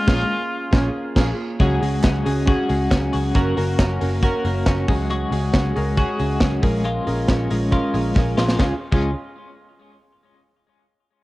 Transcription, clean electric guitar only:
Already playing: G#3 C#4
1.60 G#3 F#4
1.83 G#3
2.04 C#4
2.26 G#3
2.48 F#4
2.69 G#3
2.91 C#4
3.13 F#4
3.35 A#3 F#4
3.57 A#3
3.79 C#4
4.01 A#3
4.23 F#4
4.45 A#3
4.67 C#4
4.89 G#3
5.10 G#3 F#4
5.32 G#3
5.54 C#4
5.76 G#3
5.98 F#4
6.20 G#3
6.42 C#4
6.63 G#3
6.85 G#3 F4
7.07 G#3
7.29 C#4
7.51 G#3
7.72 F4
7.94 G#3
8.16 C#4
8.37 F4
8.59 G#3 C#4 F4
8.92 G#3 C#4 F4

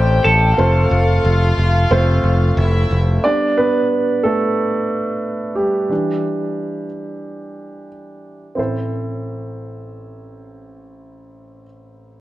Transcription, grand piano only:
Already playing: A3 C4 E4 A4 D5
0.58 A3 C4 F4 A4 C5
1.91 A3 C4 F4 A4 C5
3.24 G3 B3 D4 D5
3.58 B3 B4
4.23 A3 A4
5.56 G3 G4
5.89 E3 G3 D4
8.55 A1 C4 E4 A4
8.59 C5

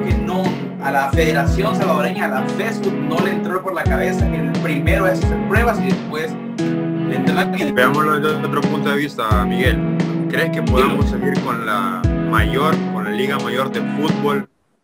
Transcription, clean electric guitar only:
Already playing: G#3 G#4
0.31 F#3 F#4
1.14 E3 E4
1.70 F#3 F#4
1.80 F#3 F#4
2.15 G#3 G#4
3.17 G#3 G#4
3.86 F#3 F#4
4.22 E3 E4
4.87 E3 E4
5.23 G#3 G#4
5.77 F#3 F#4
6.59 E3 E4
7.16 F#3 F#4
7.24 F#3 F#4
7.60 G#3 G#4
8.64 G#3 G#4
9.32 F#3 F#4
9.63 E3 E4
10.35 E3 E4
10.68 G#3 G#4
11.22 F#3 F#4
12.04 E3 E4
12.61 F#3 F#4
12.71 F#3 F#4
13.06 G#3 G#4
14.08 G#3 G#4

